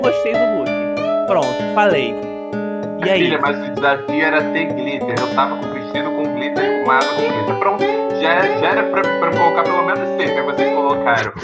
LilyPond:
<<
  \new Staff \with { instrumentName = "Resonator guitar played with a steel bar" } { \time 12/8 \key e \mixolydian \tempo 4. = 65 d''8 e''8 d''8 e''1 r8 | r1 r8 gis'4 b'8~ | b'8 a'4 a'4 b'8 b'8 cis''4 a'8 a'4 | }
  \new Staff \with { instrumentName = "Steel-string acoustic guitar" } { \clef bass \time 12/8 \key e \mixolydian << { gis'8 d'8 gis4 b16 d'16 gis8 gis'8 d'8 gis4 d'8 gis8 | gis'8 d'8 gis4 b16 d'16 gis8 gis'8 d'8 gis4 b16 d'16 gis8 | g'8 cis'8 g4 cis'8 g8 g'8 cis'8 g4 cis'8 g8 | } \\ { e,4 r8 e4 r8 e,4 r8 e4 r8 | e,4 r8 e4 r8 e,4 r8 e4 r8 | a,4 r8 e4 r8 a,4 r8 e4 r8 | } >> }
>>